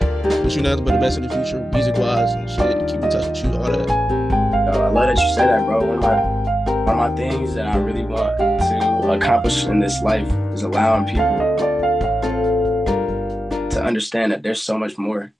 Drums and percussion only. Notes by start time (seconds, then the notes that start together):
0.01 kick, high tom
0.30 snare
0.44 kick
0.59 floor tom
0.87 kick, closed hi-hat
1.09 closed hi-hat
1.30 cross-stick, closed hi-hat
1.51 kick, closed hi-hat
1.73 kick, closed hi-hat
1.94 cross-stick
2.16 closed hi-hat
2.37 kick, closed hi-hat
2.58 kick, cross-stick, closed hi-hat
2.80 closed hi-hat
3.01 closed hi-hat
3.23 kick, cross-stick
3.44 kick, closed hi-hat
3.66 closed hi-hat
3.87 cross-stick, closed hi-hat
4.09 kick, closed hi-hat
4.30 kick, closed hi-hat
4.51 closed hi-hat
4.73 cross-stick, closed hi-hat
4.94 kick, closed hi-hat
5.16 kick, closed hi-hat
5.37 cross-stick, closed hi-hat
5.59 closed hi-hat
5.80 kick, closed hi-hat
6.02 kick, cross-stick, closed hi-hat
6.23 closed hi-hat
6.44 closed hi-hat
6.66 kick, cross-stick, closed hi-hat
6.87 kick, closed hi-hat
7.09 closed hi-hat
7.30 cross-stick, closed hi-hat
7.52 kick, closed hi-hat
7.73 kick, closed hi-hat
7.95 closed hi-hat
8.16 cross-stick, closed hi-hat
8.37 kick, closed hi-hat
8.59 kick, closed hi-hat
8.80 cross-stick, closed hi-hat
9.02 closed hi-hat
9.23 kick, closed hi-hat
9.44 kick, cross-stick, closed hi-hat
9.66 closed hi-hat
9.87 closed hi-hat
10.08 kick, cross-stick, closed hi-hat
10.30 kick, closed hi-hat
10.51 closed hi-hat
10.73 cross-stick, closed hi-hat
10.94 kick, closed hi-hat
11.15 kick, closed hi-hat
11.37 closed hi-hat
11.58 cross-stick, closed hi-hat
11.79 kick, closed hi-hat
12.01 kick, closed hi-hat
12.22 cross-stick, closed hi-hat
12.44 closed hi-hat
12.65 kick, closed hi-hat
12.86 kick, cross-stick, closed hi-hat
13.08 closed hi-hat
13.29 closed hi-hat
13.51 kick, cross-stick
13.73 kick, closed hi-hat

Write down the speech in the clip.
wish you nothing but the best in the future, music wise and shit. Keep in touch with you, all that. I love that you said that, bro. One of my one of my things that I really want to accomplish in this life is allowing people to understand that there's so much more.